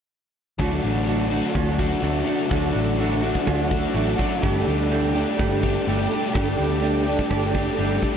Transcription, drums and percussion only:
0.60 kick loud
0.60 closed hi-hat medium
0.84 closed hi-hat medium
1.07 closed hi-hat medium
1.31 closed hi-hat medium
1.55 kick loud
1.55 closed hi-hat medium
1.79 kick medium
1.79 closed hi-hat medium
2.03 closed hi-hat medium
2.27 closed hi-hat medium
2.51 kick loud
2.51 closed hi-hat medium
2.75 closed hi-hat medium
2.99 closed hi-hat medium
3.23 closed hi-hat medium
3.35 kick medium
3.47 kick medium
3.47 closed hi-hat medium
3.71 kick medium
3.71 closed hi-hat medium
3.95 closed hi-hat medium
4.19 kick medium
4.19 closed hi-hat medium
4.43 kick loud
4.43 closed hi-hat medium
4.67 closed hi-hat medium
4.92 closed hi-hat medium
5.15 closed hi-hat medium
5.39 kick loud
5.39 closed hi-hat medium
5.63 kick medium
5.63 closed hi-hat medium
5.88 closed hi-hat medium
6.11 closed hi-hat medium
6.35 kick medium
6.35 closed hi-hat medium
6.59 closed hi-hat medium
6.83 closed hi-hat medium
7.07 closed hi-hat medium
7.19 kick medium
7.31 kick medium
7.31 closed hi-hat medium
7.54 kick medium
7.54 closed hi-hat medium
7.78 closed hi-hat medium
8.02 kick medium
8.02 closed hi-hat medium

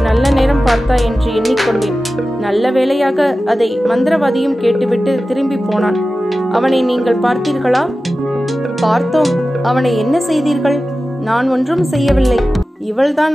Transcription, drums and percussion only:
0.08 kick soft
0.17 kick medium
0.25 kick medium
0.25 closed hi-hat medium
0.32 kick medium
0.38 cowbell medium
0.38 high bongo soft
0.68 clap loud
0.68 closed hi-hat soft
0.98 closed hi-hat medium
0.98 high bongo medium
1.45 closed hi-hat medium
1.58 clap loud
1.75 high bongo medium
1.82 closed hi-hat medium
2.05 closed hi-hat medium
2.18 high bongo medium
2.65 closed hi-hat medium
3.08 closed hi-hat soft
3.38 closed hi-hat medium
3.85 closed hi-hat medium
3.85 high bongo medium
4.15 closed hi-hat soft
4.45 closed hi-hat soft
4.52 closed hi-hat soft
4.58 closed hi-hat medium
4.67 closed hi-hat medium
4.75 high bongo soft
4.88 closed hi-hat medium
5.18 closed hi-hat medium
5.18 high bongo soft
5.72 closed hi-hat medium
5.78 high bongo medium
5.95 closed hi-hat soft
6.32 closed hi-hat medium
6.55 high bongo medium
6.68 closed hi-hat medium
6.98 high bongo medium
7.45 closed hi-hat medium
7.75 closed hi-hat soft
8.05 closed hi-hat medium
8.48 closed hi-hat soft
8.65 high bongo medium
8.78 closed hi-hat medium
9.25 closed hi-hat medium
9.55 high bongo soft
11.78 high tom medium
11.95 mid tom medium
12.08 kick loud
12.25 closed hi-hat medium
12.25 shaker medium
12.38 cowbell medium
12.38 high bongo medium
12.55 kick loud

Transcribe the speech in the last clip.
நல்ல நேரம் பார்த்தா என்று எண்ணிக்கொண்டேன். நல்ல வேளையாக அதை மந்திரவாதியும் கேட்டுவிட்டு திரும்பி போனான். அவனை நீங்கள் பார்த்தீர்களா? பார்த்தோம். அவனை என்ன செய்தீர்கள்? நான் ஒன்றும் செய்யவில்லை. இவள்தான்